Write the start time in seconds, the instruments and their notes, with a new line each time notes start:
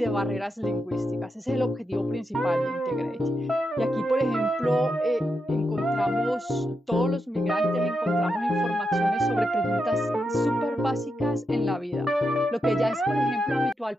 Already playing: fm electric piano D#4
0.05 fm electric piano A#2 D4 F4 G#4 C5
0.63 fm electric piano A#2 D4 F4 G#4 C5
0.91 fm electric piano A#2 D4 F4 G#4 C5
1.48 fm electric piano A#2 D4 F4 G#4 C5
1.92 fm electric piano A#2 D4 F4 G#4 C5
2.34 fm electric piano C3 D4 E4 G4 A#4, analog synth lead C5
2.91 fm electric piano C3 D4 E4 G4 A#4, analog synth lead A#4
3.19 fm electric piano C3 D4 E4 G4 A#4
3.49 analog synth lead E5
3.71 analog synth lead D5
3.77 fm electric piano C3 D4 E4 G4 A#4, analog synth lead C5
4.21 fm electric piano C3 D4 E4 G4 A#4
4.34 analog synth lead E5
4.63 fm electric piano D3 D#3 F4 G4 A#4, analog synth lead D#5
5.20 fm electric piano D#3 D4 F4 G4 A#4
5.49 fm electric piano D#3 D4 F4 G4 A#4
5.77 fm electric piano C3 D4 F4 G4 A#4, analog synth lead F5
6.06 fm electric piano C3 D4 F4 G4 A#4
6.50 fm electric piano C3 D4 F4 G4 A#4
6.92 fm electric piano F3 D#4 G4 G#4 C5
7.35 fm electric piano F3 D#4 G4 G#4 C5
7.49 analog synth lead D#5
7.64 fm electric piano F3 D#4 G4 G#4 C5
7.77 analog synth lead D#5
8.06 fm electric piano F3 D#4 G4 G#4 C5, analog synth lead F5
8.28 analog synth lead A#5
8.35 analog synth lead G#5
8.49 fm electric piano F3 D#4 G4 G#4 C5
8.91 fm electric piano F3 D#4 G4 G#4 C5, analog synth lead G5
9.20 fm electric piano A#2 D4 F4 G#4 C5
9.36 analog synth lead F5
9.64 fm electric piano A#2 D4 F4 G#4 C5
9.78 analog synth lead D#5
9.92 fm electric piano A#2 D4 F4 G#4 C5
10.14 analog synth lead A4
10.22 analog synth lead A#4
10.34 fm electric piano A#2 D4 F4 G#4 C5
10.78 fm electric piano A#2 D4 F4 G#4 C5
11.20 fm electric piano A#2 D4 F4 G#4 C5
11.49 fm electric piano C3 D4 E4 G4 A#4
11.92 fm electric piano C3 D4 E4 G4 A#4
12.07 analog synth lead D5
12.21 fm electric piano C3 D4 E4 G4 A#4
12.36 analog synth lead D5
12.63 fm electric piano C3 D4 E4 G4 A#4, analog synth lead E5
12.93 analog synth lead G#5
13.06 fm electric piano C3 D4 E4 G4 A#4
13.48 fm electric piano C3 D4 E4 G4 A#4, analog synth lead G5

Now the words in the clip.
de barreras lingüísticas. Ese es el objetivo principal de Integrate. Y aquí, por ejemplo, eh, encontramos, todos los migrantes encontramos informaciones sobre preguntas súper básicas en la vida. Lo que ya es, por ejemplo, habitual